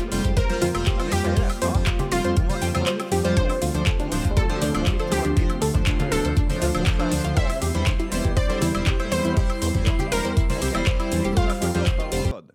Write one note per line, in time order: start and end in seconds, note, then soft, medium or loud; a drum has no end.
0.00 3.33 G3 medium
0.00 3.33 A#3 medium
0.00 7.33 F4 medium
0.00 0.27 C5 loud
0.12 0.20 F1 medium
0.12 0.31 G3 medium
0.12 0.31 F4 medium
0.12 0.31 C5 medium
0.12 open hi-hat loud
0.12 shaker medium
0.25 0.33 F2 medium
0.25 0.33 G4 medium
0.25 kick medium
0.25 closed hi-hat soft
0.25 shaker soft
0.37 1.02 A#4 loud
0.37 0.46 C5 medium
0.37 kick loud
0.37 closed hi-hat medium
0.37 shaker soft
0.50 0.68 G3 medium
0.50 0.68 F4 medium
0.50 0.68 C5 loud
0.50 closed hi-hat soft
0.50 high conga medium
0.50 shaker soft
0.61 0.70 F2 medium
0.61 0.68 F4 loud
0.61 open hi-hat loud
0.61 low conga medium
0.61 shaker medium
0.75 0.83 F1 medium
0.75 0.97 G3 medium
0.75 0.97 F4 medium
0.75 0.97 C5 medium
0.75 closed hi-hat soft
0.75 high woodblock medium
0.75 shaker soft
0.86 0.96 G4 medium
0.86 kick loud
0.86 clap loud
0.86 closed hi-hat medium
0.86 shaker soft
1.00 1.34 G3 medium
1.00 1.34 F4 medium
1.00 1.03 C5 medium
1.00 1.34 C5 medium
1.00 closed hi-hat soft
1.00 high woodblock medium
1.00 shaker soft
1.12 1.21 F2 medium
1.12 2.02 G4 medium
1.12 open hi-hat loud
1.12 high conga loud
1.12 shaker medium
1.25 1.33 F2 medium
1.25 1.33 F4 medium
1.25 closed hi-hat soft
1.25 shaker soft
1.37 1.49 G3 loud
1.37 1.49 F4 medium
1.37 1.46 G4 medium
1.37 1.49 C5 loud
1.37 kick loud
1.37 closed hi-hat medium
1.37 shaker soft
1.50 open hi-hat medium
1.50 high woodblock medium
1.50 shaker soft
1.62 1.71 F2 medium
1.62 1.68 C5 loud
1.62 open hi-hat loud
1.62 shaker medium
1.75 1.83 F2 medium
1.75 1.86 G3 medium
1.75 1.86 F4 medium
1.75 1.86 C5 medium
1.75 kick medium
1.75 closed hi-hat soft
1.75 high conga medium
1.75 shaker soft
1.86 1.96 F4 medium
1.86 kick loud
1.86 clap loud
1.86 closed hi-hat medium
1.86 shaker soft
1.99 2.03 G4 medium
1.99 closed hi-hat soft
1.99 high bongo medium
1.99 low conga loud
1.99 shaker soft
2.12 2.20 F1 medium
2.12 2.31 G3 medium
2.12 2.57 F4 medium
2.12 2.31 F4 medium
2.12 2.31 C5 medium
2.12 open hi-hat loud
2.12 shaker medium
2.24 2.33 F2 medium
2.24 2.33 C5 medium
2.24 closed hi-hat soft
2.24 shaker soft
2.37 2.43 F4 loud
2.37 kick loud
2.37 closed hi-hat medium
2.37 shaker soft
2.49 2.68 G3 medium
2.49 2.68 F4 medium
2.49 2.68 C5 medium
2.49 open hi-hat medium
2.49 high conga medium
2.49 low conga medium
2.49 shaker soft
2.62 2.70 F2 medium
2.62 2.65 G5 medium
2.62 open hi-hat loud
2.62 shaker medium
2.75 2.83 F2 medium
2.75 2.93 G3 medium
2.75 2.93 F4 medium
2.75 2.93 C5 loud
2.75 closed hi-hat soft
2.75 low conga medium
2.75 high woodblock medium
2.75 shaker soft
2.87 2.96 C5 medium
2.87 clap loud
2.87 closed hi-hat medium
2.87 shaker soft
3.00 closed hi-hat soft
3.00 high bongo medium
3.00 high woodblock medium
3.00 shaker soft
3.11 3.20 F2 loud
3.11 3.18 G4 loud
3.11 open hi-hat loud
3.11 high conga medium
3.11 shaker medium
3.25 3.33 F2 medium
3.25 3.35 G3 loud
3.25 3.35 F4 medium
3.25 3.30 C5 medium
3.25 3.35 C5 loud
3.25 closed hi-hat soft
3.25 shaker soft
3.37 7.33 D3 medium
3.37 7.33 A3 medium
3.37 5.35 C4 medium
3.37 3.46 D4 medium
3.37 4.27 C5 loud
3.37 12.31 C7 medium
3.37 kick loud
3.37 closed hi-hat medium
3.37 shaker soft
3.50 open hi-hat medium
3.50 high woodblock medium
3.50 shaker soft
3.62 3.71 D2 medium
3.62 3.68 F4 medium
3.62 open hi-hat loud
3.62 shaker medium
3.74 3.83 D2 medium
3.74 3.86 F3 medium
3.74 3.86 D4 medium
3.74 3.86 C5 medium
3.74 closed hi-hat soft
3.74 high conga loud
3.74 shaker soft
3.86 3.96 A4 medium
3.86 kick loud
3.86 clap loud
3.86 closed hi-hat medium
3.86 shaker soft
4.00 4.03 D4 medium
4.00 closed hi-hat soft
4.00 high bongo medium
4.00 shaker soft
4.12 4.21 D1 medium
4.12 4.31 F3 medium
4.12 4.31 D4 medium
4.12 4.31 C5 medium
4.12 open hi-hat loud
4.12 shaker medium
4.25 4.33 D2 medium
4.25 4.33 F4 medium
4.25 kick medium
4.25 closed hi-hat soft
4.25 shaker soft
4.37 4.46 A4 medium
4.37 5.02 A4 medium
4.37 kick loud
4.37 closed hi-hat medium
4.37 shaker soft
4.50 4.68 F3 medium
4.50 4.68 D4 medium
4.50 4.68 C5 medium
4.50 closed hi-hat soft
4.50 high conga medium
4.50 shaker soft
4.61 4.70 D2 loud
4.61 4.68 D4 loud
4.61 open hi-hat loud
4.61 low conga medium
4.61 shaker medium
4.75 4.83 D1 medium
4.75 4.97 F3 medium
4.75 4.97 D4 medium
4.75 4.97 C5 loud
4.75 closed hi-hat soft
4.75 high woodblock medium
4.75 shaker soft
4.87 4.96 F4 medium
4.87 kick loud
4.87 clap loud
4.87 closed hi-hat medium
4.87 shaker soft
5.00 5.34 F3 medium
5.00 5.34 D4 medium
5.00 5.03 A4 medium
5.00 5.34 C5 medium
5.00 closed hi-hat soft
5.00 high woodblock medium
5.00 shaker soft
5.11 5.20 D2 loud
5.11 6.02 G4 medium
5.11 open hi-hat loud
5.11 high conga loud
5.11 shaker medium
5.25 5.33 D2 medium
5.25 5.33 D4 medium
5.25 closed hi-hat soft
5.25 shaker soft
5.37 5.49 F3 loud
5.37 7.35 D4 medium
5.37 5.49 D4 medium
5.37 5.46 F4 medium
5.37 5.49 C5 loud
5.37 kick loud
5.37 closed hi-hat medium
5.37 shaker soft
5.50 closed hi-hat soft
5.50 high woodblock medium
5.50 shaker soft
5.62 5.70 D2 medium
5.62 5.68 A4 loud
5.62 open hi-hat loud
5.62 shaker medium
5.75 5.83 D2 medium
5.75 5.86 F3 medium
5.75 5.86 D4 medium
5.75 5.86 C5 medium
5.75 kick medium
5.75 closed hi-hat soft
5.75 high conga medium
5.75 shaker soft
5.87 5.96 D4 medium
5.87 kick loud
5.87 clap loud
5.87 closed hi-hat medium
5.87 shaker soft
5.99 6.03 F4 medium
5.99 closed hi-hat soft
5.99 high bongo medium
5.99 low conga loud
5.99 shaker soft
6.12 6.20 D1 medium
6.12 6.31 F3 medium
6.12 6.31 D4 medium
6.12 6.57 A4 medium
6.12 6.31 C5 medium
6.12 open hi-hat loud
6.12 shaker medium
6.25 6.33 D2 medium
6.25 6.33 A4 medium
6.25 closed hi-hat soft
6.25 shaker soft
6.37 6.43 D4 loud
6.37 kick loud
6.37 closed hi-hat medium
6.37 shaker soft
6.50 6.68 F3 medium
6.50 6.68 D4 medium
6.50 6.68 C5 loud
6.50 open hi-hat medium
6.50 high conga medium
6.50 low conga medium
6.50 shaker soft
6.62 6.70 D2 loud
6.62 6.68 F4 medium
6.62 open hi-hat loud
6.62 shaker medium
6.75 6.83 D1 medium
6.75 6.97 F3 medium
6.75 6.97 D4 medium
6.75 6.97 C5 loud
6.75 closed hi-hat soft
6.75 high woodblock medium
6.75 shaker soft
6.87 6.96 A4 medium
6.87 kick loud
6.87 clap loud
6.87 closed hi-hat medium
6.87 shaker soft
7.00 7.34 F3 medium
7.00 7.03 D4 medium
7.00 7.34 D4 medium
7.00 7.34 C5 medium
7.00 closed hi-hat soft
7.00 high woodblock medium
7.00 shaker soft
7.11 7.20 D2 loud
7.11 open hi-hat loud
7.11 high conga medium
7.11 shaker medium
7.24 7.33 D2 medium
7.24 7.33 F4 medium
7.24 closed hi-hat soft
7.24 shaker soft
7.37 7.49 G3 loud
7.37 11.33 G3 medium
7.37 12.31 C4 medium
7.37 7.46 E4 medium
7.37 7.49 E4 medium
7.37 11.33 E4 medium
7.37 7.49 C5 loud
7.37 8.27 E5 loud
7.37 kick loud
7.37 closed hi-hat medium
7.37 shaker soft
7.50 open hi-hat medium
7.50 high woodblock medium
7.50 shaker soft
7.62 7.70 E2 medium
7.62 7.68 G4 medium
7.62 open hi-hat loud
7.62 shaker medium
7.75 7.83 E2 medium
7.75 7.86 G3 medium
7.75 7.86 E4 medium
7.75 7.86 C5 medium
7.75 closed hi-hat soft
7.75 high conga medium
7.75 shaker soft
7.87 7.96 C5 medium
7.87 kick loud
7.87 clap loud
7.87 closed hi-hat medium
7.87 shaker soft
7.99 8.03 E4 medium
7.99 closed hi-hat soft
7.99 high bongo medium
7.99 shaker soft
8.12 8.20 E1 medium
8.12 8.31 G3 medium
8.12 8.31 E4 medium
8.12 8.31 C5 medium
8.12 open hi-hat loud
8.12 shaker medium
8.25 8.33 E2 medium
8.25 8.33 G4 medium
8.25 kick medium
8.25 closed hi-hat soft
8.25 shaker soft
8.37 8.46 C5 medium
8.37 9.02 D5 loud
8.37 kick loud
8.37 closed hi-hat medium
8.37 shaker soft
8.49 8.68 G3 medium
8.49 8.68 E4 medium
8.49 8.68 C5 loud
8.49 closed hi-hat soft
8.49 high conga medium
8.49 shaker soft
8.61 8.70 E2 medium
8.61 8.68 E4 loud
8.61 open hi-hat loud
8.61 low conga medium
8.61 shaker medium
8.75 8.83 E1 medium
8.75 8.97 G3 medium
8.75 8.97 E4 medium
8.75 8.97 C5 loud
8.75 closed hi-hat soft
8.75 high woodblock medium
8.75 shaker soft
8.87 8.96 G4 medium
8.87 kick loud
8.87 clap loud
8.87 closed hi-hat medium
8.87 shaker soft
9.00 9.34 G3 medium
9.00 9.34 E4 medium
9.00 9.34 C5 medium
9.00 9.03 C5 medium
9.00 closed hi-hat soft
9.00 high woodblock medium
9.00 shaker soft
9.12 9.20 E2 loud
9.12 10.02 C5 medium
9.12 open hi-hat loud
9.12 high conga medium
9.12 shaker medium
9.25 9.33 E2 medium
9.25 9.33 E4 medium
9.25 closed hi-hat soft
9.25 shaker soft
9.37 9.49 G3 loud
9.37 9.49 E4 medium
9.37 9.46 G4 medium
9.37 9.49 C5 loud
9.37 kick loud
9.37 closed hi-hat medium
9.37 shaker soft
9.50 closed hi-hat soft
9.50 high woodblock medium
9.50 shaker soft
9.62 9.70 E2 medium
9.62 9.68 C5 loud
9.62 open hi-hat loud
9.62 shaker medium
9.74 9.83 E2 medium
9.74 9.86 G3 medium
9.74 9.86 E4 medium
9.74 9.86 C5 medium
9.74 kick medium
9.74 closed hi-hat soft
9.74 high bongo medium
9.74 high conga medium
9.74 shaker soft
9.87 9.96 E4 medium
9.87 kick loud
9.87 clap loud
9.87 closed hi-hat medium
9.87 shaker soft
9.99 10.03 G4 medium
9.99 closed hi-hat soft
9.99 high bongo medium
9.99 low conga medium
9.99 shaker soft
10.12 10.20 E1 medium
10.12 10.31 G3 medium
10.12 10.31 E4 medium
10.12 10.57 A#4 medium
10.12 10.31 C5 medium
10.12 open hi-hat loud
10.12 shaker medium
10.25 10.33 E2 medium
10.25 10.33 C5 medium
10.25 closed hi-hat soft
10.25 shaker soft
10.37 10.43 E4 loud
10.37 kick loud
10.37 closed hi-hat medium
10.37 shaker soft
10.50 10.68 G3 medium
10.50 10.68 E4 medium
10.50 10.68 C5 loud
10.50 open hi-hat medium
10.50 high conga medium
10.50 low conga medium
10.50 shaker soft
10.62 10.70 C2 loud
10.62 10.68 G4 medium
10.62 open hi-hat loud
10.62 shaker medium
10.75 10.83 E1 medium
10.75 10.97 G3 medium
10.75 10.97 E4 medium
10.75 10.97 C5 loud
10.75 closed hi-hat soft
10.75 high woodblock medium
10.75 shaker soft
10.87 10.96 C5 medium
10.87 kick loud
10.87 clap loud
10.87 closed hi-hat medium
10.87 shaker soft
11.00 11.34 G3 medium
11.00 11.03 E4 medium
11.00 11.34 E4 medium
11.00 11.34 C5 medium
11.00 closed hi-hat soft
11.00 high woodblock medium
11.00 shaker soft
11.12 11.20 E2 medium
11.12 open hi-hat loud
11.12 high conga medium
11.12 shaker medium
11.25 11.33 E1 medium
11.25 11.33 G4 medium
11.25 closed hi-hat soft
11.25 shaker soft
11.37 12.31 G3 medium
11.37 11.49 G3 loud
11.37 12.31 F4 medium
11.37 11.49 F4 medium
11.37 11.46 F4 medium
11.37 11.49 C5 loud
11.37 12.27 F5 loud
11.37 kick loud
11.37 closed hi-hat medium
11.37 shaker soft
11.50 open hi-hat medium
11.50 high woodblock medium
11.50 shaker soft
11.62 11.70 F2 medium
11.62 11.68 G4 medium
11.62 open hi-hat loud
11.62 shaker medium
11.75 11.83 F2 medium
11.75 11.86 G3 medium
11.75 11.86 F4 medium
11.75 11.86 C5 medium
11.75 closed hi-hat soft
11.75 high conga medium
11.75 shaker soft
11.87 11.96 C5 medium
11.87 kick loud
11.87 clap loud
11.87 closed hi-hat medium
11.87 shaker soft
12.00 12.03 F4 medium
12.00 closed hi-hat soft
12.00 high bongo medium
12.00 shaker soft
12.12 12.21 F1 medium
12.12 12.31 G3 medium
12.12 12.31 F4 medium
12.12 12.31 C5 medium
12.12 open hi-hat loud
12.12 shaker medium
12.25 12.31 F2 medium
12.25 12.31 G4 medium
12.25 kick medium
12.25 closed hi-hat soft
12.25 shaker soft